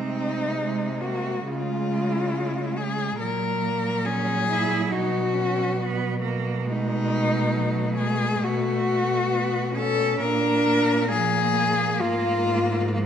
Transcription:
Already playing: C3 G#3 C4 D#4
0.55 G#3
1.01 A#3 F#4
1.45 C#3 G#3 F4
2.77 G#4
3.18 A#2 F#3 A#4
3.62 A#3
4.05 C#4 G#4
4.50 E4
4.92 B2 D#4 F#4
5.34 C#4
5.80 B3
6.22 A#3
6.66 G#3 A3 D#4
7.54 F#3
7.98 G#3 G#4
8.43 A3 F#4
9.31 B3
9.74 C#4 A4
10.21 A#2 A#3 D4 A#4
11.12 F3 G#4
12.01 G#2 A#3 F4
12.44 G#3
12.90 F3

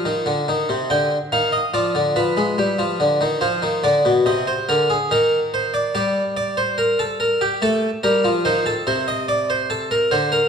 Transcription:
Already playing: F5
0.05 D#3
0.26 D3
0.48 D#3
0.69 C3
0.90 D3 G5
1.32 D#3 F5
1.52 D#5
1.74 F3 D5
1.95 D3
2.16 F3 B4
2.37 G#3
2.58 G3
2.79 F3
3.00 D3
3.21 D#3
3.41 F3 C5
3.63 D#3
3.84 D3 D5
4.05 B2
4.26 C3 D#5
4.47 C5
4.69 D3 A#4
4.90 G#4
5.11 D#3 A#4
5.54 C5
5.74 D5
5.95 G3 D5
6.37 D5
6.57 C5
6.78 A#4
6.99 A4
7.20 A#4
7.41 G4
7.62 A3 A4
8.03 G3 A#4
8.24 F3
8.45 D#3 C5
8.66 A4
8.87 C3 C5
9.08 D#5
9.28 D5
9.50 C5
9.70 A4
9.91 A#4
10.11 D3 C5
10.32 A#4

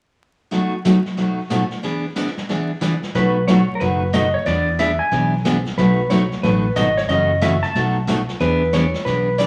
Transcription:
0.51 B2 F#3 A3 D#4 F#4, brush sweep, snare
0.85 B2 F#3 A3 D#4 F#4, snare, hi-hat pedal
1.06 snare
1.17 B2 F#3 A3 D#4 F#4, brush sweep, snare
1.50 B2 F#3 A3 D#4 F#4, snare, hi-hat pedal
1.71 snare
1.83 E3 B3 D4 G#4, brush sweep, snare
2.16 E3 B3 D4 G#4, snare, hi-hat pedal
2.27 snare
2.37 snare
2.49 E3 B3 D4 G#4, brush sweep, snare
2.81 E3 B3 D4 G#4, snare, hi-hat pedal
3.03 snare
3.15 B1 B2 F#3 A3 D#4 F#4 B4, brush sweep, snare
3.48 B2 F#3 A3 D#4 F#4 C#5, snare, hi-hat pedal
3.75 A#4
3.80 F#1 B2 F#3 A3 D#4 F#4 B4, brush sweep, snare
4.13 B2 F#3 A3 D#4 F#4 D#5, snare, hi-hat pedal
4.34 C#5
4.46 E2 E3 B3 D4 G#4 D5, brush sweep, snare
4.79 E3 B3 D4 G#4 E5, snare, hi-hat pedal
4.99 G#5
5.12 B1 E3 B3 D4 G#4, brush sweep, snare
5.45 E3 B3 D4 G#4, snare, hi-hat pedal
5.66 snare
5.77 B1 B2 F#3 A3 D#4 F#4 B4, brush sweep, snare
6.10 B2 F#3 A3 D#4 F#4 C#5, snare, hi-hat pedal
6.32 snare
6.43 A1 B2 F#3 A3 D#4 F#4 B4, brush sweep, snare
6.76 G#1 B2 F#3 A3 D#4 F#4 D#5, snare, hi-hat pedal
6.97 C#5, snare
7.09 F#1 C#3 E3 A3 C#4 F#4 D#5, brush sweep, snare
7.41 C#3 E3 A3 C#4 F#4 E5, snare, hi-hat pedal
7.63 A5, snare
7.75 B1 B2 F#3 A3 D#4 F#4, brush sweep, snare
8.07 B2 F#3 A3 D#4 F#4, snare, hi-hat pedal
8.29 snare
8.40 E2 E3 B3 D4 G#4 B4, brush sweep, snare
8.73 E3 B3 D4 G#4 C#5, snare, hi-hat pedal
8.94 snare
9.05 B1 E3 B3 D4 G#4 B4, brush sweep, snare
9.38 E3 B3 D4 G#4 D5, snare, hi-hat pedal

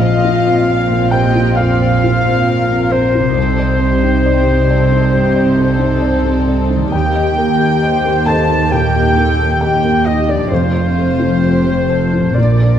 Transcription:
Already playing: A#1 A#2 C4 F4 C5 D#5 F5
0.02 C5
0.25 F4
0.46 C4
0.69 C5 F5
0.92 C4
1.11 G4 C5 D#5 G5
1.35 F4
1.56 F2 F4 D5 F5
1.81 C5
2.04 F4 C5
2.28 C4
2.49 A#4 C5
2.71 C4
2.90 C4 C5
3.15 F4
3.20 C3
3.24 C4
3.29 D#4
3.33 C2 C3 C4 D#4 A4 D5
3.38 C2
3.59 D5
3.80 G4 C5
4.03 D#4
4.25 G4 D5
4.47 C4
4.69 A4 D5
4.91 D#4
5.13 G2 G4
5.35 D5
5.56 A4 C5
5.79 D#4
6.01 D5
6.25 C4
6.48 D5
6.70 D#4
6.76 D#3
6.81 A#3
6.85 G4
6.89 D#2 G4 D#5 G5
6.93 D#2 A#3 G4 G5
7.16 D#5
7.38 A#4
7.60 G4
7.82 C5 D#5
8.05 A#3
8.26 A4 D#5 A5
8.51 G4
8.71 A#2 G4 A#4 G5
8.95 D#5
9.17 A#3 A4
9.40 G4
9.61 G4 D#5 G5
9.84 A#3
10.05 D#4 D#5
10.28 D4 G4 D5
10.34 F3
10.38 A3
10.42 F4
10.47 C5
10.51 F1 F2 A3 C4 F4 C5
10.74 C5
10.97 A4
11.19 F4
11.43 G4 C5
11.67 A3
11.90 A4 C5
12.13 F4
12.20 A#2
12.24 A#3
12.29 F4
12.34 A#2 A#4 D5
12.38 A#1 A#2 A#3 D4 D5
12.62 A#4

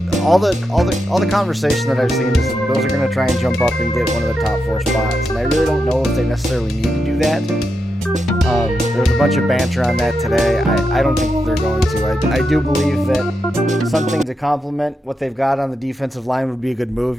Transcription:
Already playing: F2
0.12 G2 F3 A#3 D4, kick, snare, hi-hat pedal, ride
0.52 A#2, kick, snare, ride
0.78 F3 A#3 D4, kick
0.92 G2, kick, snare, hi-hat pedal, ride
1.17 F3 A#3 D4, ride
1.31 A2, kick, ride
1.70 A#2 A#4, kick, snare, hi-hat pedal, ride
1.98 G4
2.09 C3 A#3 D#4 G4 A#4, kick, ride
2.35 C5, kick, ride
2.49 A2, hi-hat pedal
2.75 A#3 D#4 G4 C5, ride
2.89 G2, kick, ride
3.18 C5
3.28 F2, kick, snare, hi-hat pedal, ride
3.50 C5, ride
3.58 C#5
3.68 D#2 C5, kick, ride
3.96 C5
4.07 D2, kick, snare, hi-hat pedal, ride
4.37 A#4
4.46 C2, kick, ride
4.76 A#4
4.86 A#1 A#3 D#4 G4 C5, kick, snare, hi-hat pedal, ride
5.11 ride
5.25 G1, kick, ride
5.30 G4
5.45 F4
5.51 snare, ride
5.57 G4
5.65 D2, hi-hat pedal
5.91 ride
6.04 A#1 F3 A#3 D4, kick, ride
6.44 C2, kick, snare, hi-hat pedal, ride
6.70 ride
6.84 D2 F3 A#3 D4, kick, ride
7.23 A2, kick, snare, hi-hat pedal, ride
7.48 F3 A#3 D4, ride
7.62 G2, kick, ride
8.01 F2, hi-hat pedal
8.05 G4
8.15 snare
8.28 F4, floor tom
8.41 D#2 G4, kick, crash
8.55 D2
8.68 A#1 A#4
8.80 A#2, kick, snare, hi-hat pedal, ride
9.05 A#4, kick, ride
9.20 G2 D#3 G3 A#3 D4
9.59 F2, kick, snare, hi-hat pedal, ride
9.84 ride
9.89 C5
9.99 D#2 A#4, kick, ride
10.28 G4
10.38 C2, kick, snare, hi-hat pedal, ride
10.65 D#3 G3 A#3 D4 F4
10.77 A#1, kick, ride
11.05 D#4
11.17 G1, kick, snare, hi-hat pedal, ride
11.45 D#4
11.57 D2 F#4, kick, ride
11.82 A4, kick, ride
11.96 C2, hi-hat pedal
12.21 D3 F#3 C4 D#4, ride
12.26 F4
12.36 D2 F#4, kick, ride
12.65 D4
12.75 F#2, kick, snare, hi-hat pedal, ride
13.05 D4
13.14 G2, kick, ride
13.19 F4
13.44 F4
13.54 A#2 F3 A#3 D4 G4, hi-hat pedal
13.68 snare
13.80 F4, high tom
13.93 A2 F#4, snare
14.07 snare

